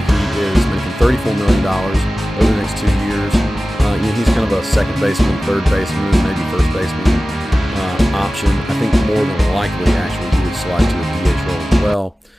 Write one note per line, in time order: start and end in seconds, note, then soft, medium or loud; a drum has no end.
0.08 0.37 C#2 medium
0.08 0.52 C#3 medium
0.08 0.34 G#3 medium
0.08 0.32 C#4 medium
0.08 0.31 E4 loud
0.08 kick loud
0.08 crash loud
0.32 0.54 G#3 medium
0.32 0.54 C#4 medium
0.32 0.54 E4 medium
0.32 closed hi-hat medium
0.44 closed hi-hat soft
0.54 0.84 C#2 medium
0.54 0.79 C#3 medium
0.54 0.79 G#3 medium
0.54 0.78 C#4 medium
0.54 0.77 E4 medium
0.54 kick loud
0.54 snare loud
0.54 closed hi-hat loud
0.78 0.99 C#3 medium
0.78 1.01 G#3 medium
0.78 1.00 C#4 medium
0.78 1.01 E4 medium
0.78 closed hi-hat medium
0.90 closed hi-hat soft
1.01 1.16 C#2 medium
1.01 1.25 C#3 medium
1.01 1.26 G#3 medium
1.01 1.24 C#4 medium
1.01 1.23 E4 medium
1.01 kick loud
1.01 closed hi-hat medium
1.24 1.39 C#3 medium
1.24 1.46 C#3 medium
1.24 1.48 G#3 medium
1.24 1.48 C#4 medium
1.24 1.49 E4 medium
1.24 closed hi-hat medium
1.37 closed hi-hat soft
1.47 1.62 C#2 medium
1.47 1.92 C#3 medium
1.47 1.72 G#3 medium
1.47 1.70 C#4 medium
1.47 1.69 E4 medium
1.47 kick loud
1.47 snare loud
1.47 closed hi-hat medium
1.70 1.85 G1 medium
1.70 1.93 G#3 medium
1.70 1.93 C#4 medium
1.70 1.92 E4 medium
1.70 closed hi-hat medium
1.93 2.09 G#1 medium
1.93 2.40 G#2 medium
1.93 2.39 D#3 loud
1.93 2.18 G#3 medium
1.93 2.16 C4 medium
1.93 2.15 D#4 loud
1.93 kick loud
1.93 closed hi-hat medium
2.17 2.31 G#1 medium
2.17 2.40 G#3 medium
2.17 2.40 C4 medium
2.17 2.41 D#4 medium
2.17 closed hi-hat medium
2.40 2.55 G#1 medium
2.40 2.64 D#3 medium
2.40 2.64 G#3 medium
2.40 2.63 C4 medium
2.40 2.63 D#4 medium
2.40 kick loud
2.40 snare loud
2.40 closed hi-hat medium
2.63 2.78 G#1 medium
2.63 3.10 G#2 medium
2.63 2.85 D#3 medium
2.63 2.86 G#3 medium
2.63 2.86 C4 loud
2.63 2.87 D#4 loud
2.63 closed hi-hat medium
2.76 closed hi-hat soft
2.86 3.01 G#1 medium
2.86 3.10 D#3 medium
2.86 3.09 G#3 medium
2.86 3.09 C4 medium
2.86 3.08 D#4 medium
2.86 kick loud
2.86 closed hi-hat medium
2.99 closed hi-hat soft
3.09 3.24 G#1 medium
3.09 3.57 G#2 medium
3.09 3.32 D#3 medium
3.09 3.33 G#3 medium
3.09 3.34 C4 medium
3.09 3.34 D#4 medium
3.09 closed hi-hat medium
3.33 3.48 G#1 medium
3.33 3.78 D#3 medium
3.33 3.57 G#3 medium
3.33 3.56 C4 medium
3.33 3.55 D#4 medium
3.33 kick medium
3.33 snare loud
3.33 closed hi-hat medium
3.55 3.70 G#1 medium
3.55 3.79 G#3 medium
3.55 3.79 C4 medium
3.55 3.78 D#4 medium
3.55 closed hi-hat medium
3.69 closed hi-hat soft
3.80 4.08 C#2 loud
3.80 4.25 C#3 medium
3.80 4.04 G#3 medium
3.80 4.03 C#4 loud
3.80 4.02 E4 medium
3.80 kick loud
3.80 closed hi-hat loud
4.03 4.26 G#3 medium
4.03 4.26 C#4 medium
4.03 4.28 E4 medium
4.03 closed hi-hat medium
4.15 closed hi-hat medium
4.26 4.55 C#2 medium
4.26 4.50 C#3 medium
4.26 4.50 G#3 medium
4.26 4.49 C#4 medium
4.26 4.49 E4 medium
4.26 kick loud
4.26 snare loud
4.26 closed hi-hat medium
4.50 4.72 C#3 medium
4.50 4.73 G#3 medium
4.50 4.74 C#4 medium
4.50 4.74 E4 medium
4.50 closed hi-hat medium
4.61 closed hi-hat soft
4.73 4.87 C#2 medium
4.73 4.97 C#3 medium
4.73 4.96 G#3 medium
4.73 4.96 C#4 medium
4.73 4.95 E4 loud
4.73 kick medium
4.73 closed hi-hat medium
4.95 5.10 C#3 medium
4.95 5.19 C#3 medium
4.95 5.20 G#3 medium
4.95 5.20 C#4 medium
4.95 5.21 E4 medium
4.95 closed hi-hat medium
5.08 closed hi-hat soft
5.19 5.34 C#2 medium
5.19 5.41 C#3 medium
5.19 5.42 G#3 medium
5.19 5.42 C#4 medium
5.19 5.41 E4 medium
5.19 kick loud
5.19 snare loud
5.19 closed hi-hat medium
5.42 5.56 D#2 medium
5.42 5.64 D#3 medium
5.42 5.64 G3 medium
5.42 5.65 A#3 medium
5.42 5.66 D#4 medium
5.42 closed hi-hat medium
5.65 5.80 D#2 medium
5.65 6.11 D#3 medium
5.65 5.90 G3 medium
5.65 5.89 A#3 loud
5.65 5.88 D#4 loud
5.65 kick loud
5.65 closed hi-hat loud
5.89 6.04 D#2 medium
5.89 6.12 G3 medium
5.89 6.12 A#3 medium
5.89 6.13 D#4 medium
5.89 closed hi-hat medium
6.12 6.27 D#2 medium
6.12 6.35 D#3 medium
6.12 6.35 G3 medium
6.12 6.34 A#3 medium
6.12 6.34 D#4 medium
6.12 kick loud
6.12 snare loud
6.12 closed hi-hat loud
6.35 6.50 D#2 loud
6.35 6.57 D#3 medium
6.35 6.58 G3 medium
6.35 6.59 A#3 medium
6.35 6.59 D#4 loud
6.35 closed hi-hat medium
6.48 closed hi-hat soft
6.58 6.73 D#2 medium
6.58 6.84 D#3 medium
6.58 6.83 G3 medium
6.58 6.82 A#3 medium
6.58 6.81 D#4 medium
6.58 kick loud
6.58 closed hi-hat medium
6.70 closed hi-hat soft
6.82 6.97 D#2 medium
6.82 7.05 D#3 medium
6.82 7.06 G3 medium
6.82 7.07 A#3 medium
6.82 7.07 D#4 medium
6.82 closed hi-hat medium
7.05 7.20 D#2 medium
7.05 7.51 D#3 medium
7.05 7.30 G3 medium
7.05 7.30 A#3 medium
7.05 7.28 D#4 medium
7.05 kick loud
7.05 snare loud
7.05 closed hi-hat medium
7.29 7.43 D#2 medium
7.29 7.52 G3 medium
7.29 7.52 A#3 medium
7.29 7.51 D#4 medium
7.29 closed hi-hat medium
7.40 closed hi-hat soft
7.52 7.81 C#2 medium
7.52 7.98 C#3 medium
7.52 7.78 G#3 medium
7.52 7.76 C#4 medium
7.52 7.75 E4 loud
7.52 kick loud
7.52 crash medium
7.76 8.00 G#3 medium
7.76 8.00 C#4 medium
7.76 8.01 E4 medium
7.76 closed hi-hat medium
7.88 closed hi-hat soft
7.99 8.28 C#2 medium
7.99 8.23 C#3 medium
7.99 8.23 G#3 medium
7.99 8.22 C#4 medium
7.99 8.21 E4 medium
7.99 kick loud
7.99 snare loud
7.99 closed hi-hat loud
8.22 8.45 C#3 medium
8.22 8.47 G#3 medium
8.22 8.46 C#4 medium
8.22 8.47 E4 medium
8.22 closed hi-hat medium
8.35 closed hi-hat soft
8.46 8.60 C#2 medium
8.46 8.69 C#3 medium
8.46 8.69 G#3 medium
8.46 8.68 C#4 medium
8.46 8.67 E4 medium
8.46 kick loud
8.46 closed hi-hat medium
8.68 8.83 C#3 medium
8.68 8.91 C#3 medium
8.68 8.92 G#3 medium
8.68 8.91 C#4 medium
8.68 8.92 E4 medium
8.68 closed hi-hat medium
8.81 closed hi-hat soft
8.92 9.07 C#2 medium
8.92 9.37 C#3 medium
8.92 9.16 G#3 medium
8.92 9.14 C#4 medium
8.92 9.13 E4 medium
8.92 kick loud
8.92 snare loud
8.92 closed hi-hat medium
9.15 9.30 C#3 medium
9.15 9.38 G#3 soft
9.15 9.37 C#4 medium
9.15 9.37 E4 medium
9.15 closed hi-hat medium
9.37 9.53 G#1 medium
9.37 9.84 G#2 medium
9.37 9.83 D#3 loud
9.37 9.62 G#3 loud
9.37 9.61 C4 loud
9.37 9.59 D#4 loud
9.37 kick loud
9.37 closed hi-hat loud
9.60 9.76 G#1 medium
9.60 9.85 G#3 medium
9.60 9.85 C4 medium
9.60 9.85 D#4 medium
9.60 closed hi-hat medium
9.84 10.00 G#1 medium
9.84 10.07 D#3 medium
9.84 10.06 G#3 medium
9.84 10.06 C4 medium
9.84 10.05 D#4 medium
9.84 kick loud
9.84 snare loud
9.84 closed hi-hat medium
10.06 10.23 G#1 loud
10.06 10.55 G#2 medium
10.06 10.29 D#3 medium
10.06 10.30 G#3 medium
10.06 10.31 C4 loud
10.06 10.31 D#4 loud
10.06 closed hi-hat medium
10.21 closed hi-hat soft
10.31 10.46 G#1 medium
10.31 10.56 D#3 medium
10.31 10.55 G#3 medium
10.31 10.55 C4 medium
10.31 10.54 D#4 medium
10.31 kick loud
10.31 closed hi-hat medium
10.45 closed hi-hat soft
10.55 10.69 G#1 medium
10.55 11.03 G#2 medium
10.55 10.77 D#3 medium
10.55 10.78 G#3 medium
10.55 10.79 C4 medium
10.55 10.79 D#4 medium
10.55 closed hi-hat medium
10.78 10.93 G#1 medium
10.78 11.23 D#3 medium
10.78 11.02 G#3 medium
10.78 11.02 C4 medium
10.78 11.01 D#4 medium
10.78 kick loud
10.78 snare loud
10.78 closed hi-hat medium
11.02 11.16 D#2 medium
11.02 11.24 G#3 medium
11.02 11.24 C4 medium
11.02 11.23 D#4 medium
11.02 closed hi-hat medium
11.14 closed hi-hat soft
11.25 11.54 C#2 medium
11.25 11.70 C#3 loud
11.25 11.49 G#3 loud
11.25 11.48 C#4 medium
11.25 11.47 E4 medium
11.25 kick loud
11.25 closed hi-hat loud
11.48 11.70 G#3 medium
11.48 11.71 C#4 medium
11.48 11.72 E4 medium
11.48 closed hi-hat medium
11.60 closed hi-hat soft
11.71 11.94 C#2 medium
11.71 11.94 C#3 medium
11.71 11.94 G#3 medium
11.71 11.93 C#4 medium
11.71 11.93 E4 medium
11.71 kick loud
11.71 snare loud
11.71 closed hi-hat loud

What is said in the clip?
He is making $34 million over the next two years. Uh, you know, he's kind of a second baseman, third baseman, maybe first baseman uh, option. I think more than likely, actually, he would slide to a DH role as well.